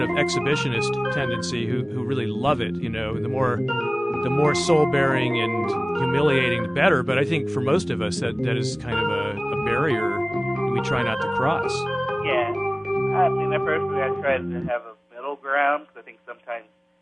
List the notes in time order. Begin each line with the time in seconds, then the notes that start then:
Already playing: F2
0.09 F4
0.41 G#4
0.50 C2 A#4
0.74 G#4
1.05 C5
1.16 F2
1.59 G#2
1.70 C3
1.81 G#2
2.35 G#2
2.48 F2
2.81 D#2
3.13 G#2
3.57 C3
3.68 B2 A#4
3.79 A#2 G#4
4.13 F2 G#4
4.45 F2 F4
4.65 F4
5.08 A#2 D#4
5.30 F4
5.64 G#2 G4
5.73 F2 G#4
5.95 A#4
6.29 C5
6.41 F2
7.07 G#2
7.73 F2
8.17 G#2
8.27 D#2
8.39 C3
8.72 D#2
8.92 A#4
9.04 C#2
9.37 G#4
9.57 D2
9.68 G#1 G#4
9.90 F4
10.33 C2 F4
10.56 F4 G4
10.78 A#4
10.99 G1 C5
11.20 A#4
11.63 F1 G4 G#4
11.86 C5
12.09 G#1 G#4
12.19 E1
12.31 G#1 F4
12.55 G4
12.85 G4
12.96 C2
13.63 G1
14.16 G1
14.29 F2
14.62 D#2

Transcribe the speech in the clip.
of exhibitionist tendency who who really love it. You know, the more the more soul bearing and humiliating, the better. But I think for most of us, that that is kind of a, a barrier we try not to cross. Yeah, I mean, I personally I try to have a middle ground because I think sometimes